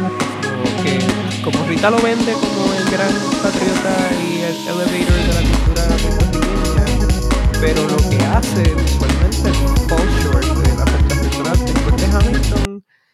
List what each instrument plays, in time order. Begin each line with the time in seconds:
Already playing: ambient pad G#2 G#3 B3 F#4, riser
0.21 tonewheel organ C#4, snare, clap, closed hi-hat
0.43 tonewheel organ G#4, closed hi-hat
0.64 tonewheel organ G#3, snare, closed hi-hat
0.78 tonewheel organ F#3, closed hi-hat
0.87 closed hi-hat
1.00 closed hi-hat
1.09 tonewheel organ G#3, snare, clap, closed hi-hat
1.22 tonewheel organ F#3
1.31 closed hi-hat
1.53 ambient pad C#3 G#3 D#4 E4, tonewheel organ C#4, snare, closed hi-hat
1.67 tonewheel organ C#5
1.76 snare, closed hi-hat
1.98 snare, clap, closed hi-hat
2.20 snare, closed hi-hat
2.34 tonewheel organ C#4
2.43 snare, closed hi-hat
2.65 tonewheel organ B3, snare, closed hi-hat
2.78 tonewheel organ G#4, closed hi-hat
2.87 snare, clap, closed hi-hat
3.09 snare, closed hi-hat
3.23 tonewheel organ C#4
3.32 tonewheel organ D#4, snare, closed hi-hat
3.44 tonewheel organ C#4, snare
3.53 tonewheel organ B3, snare, closed hi-hat
3.67 snare
3.75 tonewheel organ F#4, snare, clap, closed hi-hat
3.89 snare
3.98 tonewheel organ C#5, snare, closed hi-hat
4.11 snare
4.86 snare
5.00 snare
5.09 detuned saw bass G#1, tonewheel organ G#3, ambient pad G#3 D#4 F#4 B4, kick, closed hi-hat, crash, tambourine, impact
5.22 tonewheel organ G#4, snare, tambourine
5.32 closed hi-hat, tambourine
5.44 detuned saw bass G#1, snare, tambourine
5.54 snare, clap, closed hi-hat, tambourine
5.66 kick, tambourine
5.76 closed hi-hat, tambourine
5.89 tonewheel organ G#3, snare, tambourine
5.98 detuned saw bass D#1, closed hi-hat, tambourine
6.11 tambourine
6.20 tonewheel organ F#3, kick, closed hi-hat, tambourine
6.33 tonewheel organ D#4, closed hi-hat, tambourine
6.42 snare, clap, closed hi-hat, tambourine
6.56 snare, tambourine
6.65 detuned saw bass B1, closed hi-hat, tambourine
6.77 tonewheel organ G#3, kick, tambourine
6.87 detuned saw bass G#1, tonewheel organ B3, closed hi-hat, tambourine
7.00 tonewheel organ G#3, tambourine
7.09 tonewheel organ F#3, kick, closed hi-hat, tambourine
7.22 detuned saw bass G#1, tambourine
7.31 tonewheel organ C#4, snare, clap, closed hi-hat, tambourine
7.44 kick, tambourine
7.54 tonewheel organ G#4, closed hi-hat, tambourine
7.67 snare, tambourine
7.76 tonewheel organ G#3, closed hi-hat, tambourine
7.89 tonewheel organ F#3, closed hi-hat, tambourine
7.98 kick, closed hi-hat, tambourine
8.11 detuned saw bass G#2, closed hi-hat, tambourine
8.20 tonewheel organ G#3, snare, clap, closed hi-hat, tambourine
8.33 tonewheel organ F#3, kick, tambourine
8.43 snare, closed hi-hat, tambourine
8.55 tambourine
8.65 detuned saw bass C#2, ambient pad C#3 C#4 E4, tonewheel organ C#4, kick, closed hi-hat, tambourine
8.77 tonewheel organ C#5, snare, tambourine
8.87 closed hi-hat, tambourine
9.00 detuned saw bass C#2, snare, tambourine
9.09 snare, clap, closed hi-hat, tambourine
9.22 kick, tambourine
9.32 closed hi-hat, tambourine
9.44 tonewheel organ C#4, snare, tambourine
9.53 detuned saw bass G#1, closed hi-hat, tambourine
9.67 tambourine
9.76 tonewheel organ B3, kick, closed hi-hat, tambourine
9.89 tonewheel organ G#4, closed hi-hat, tambourine
9.98 snare, clap, closed hi-hat, tambourine
10.11 snare, tambourine
10.20 detuned saw bass E2, closed hi-hat, tambourine
10.33 tonewheel organ C#4, kick, tambourine
10.42 detuned saw bass C#2, tonewheel organ D#4, closed hi-hat, tambourine
10.55 tonewheel organ C#4, tambourine
10.65 tonewheel organ B3, kick, closed hi-hat, tambourine
10.78 detuned saw bass C#2, tambourine
10.87 tonewheel organ F#4, snare, clap, closed hi-hat, tambourine
11.00 kick, tambourine
11.10 tonewheel organ C#5, closed hi-hat, tambourine
11.22 snare, tambourine
11.32 tonewheel organ C#4, closed hi-hat, tambourine
11.45 tonewheel organ B3, closed hi-hat, tambourine
11.54 kick, closed hi-hat, tambourine
11.66 detuned saw bass G#1, closed hi-hat, tambourine
11.76 tonewheel organ C#4, snare, clap, closed hi-hat, tambourine
11.89 tonewheel organ B3, kick, tambourine
11.98 detuned saw bass C#2, snare, closed hi-hat, tambourine
12.11 tambourine
12.20 detuned saw bass G#1, tonewheel organ G#3, ambient pad G#3 D#4 F#4 B4, kick, closed hi-hat, tambourine
12.33 tonewheel organ G#4, snare, tambourine
12.43 closed hi-hat, tambourine
12.55 detuned saw bass G#1, snare, tambourine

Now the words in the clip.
Oh, sí. Como que, como Rita lo vende como el gran patriota y el elevator de la cultura puertorriqueña, pero lo que hace usualmente fall short. eh, las personas después de Hamilton,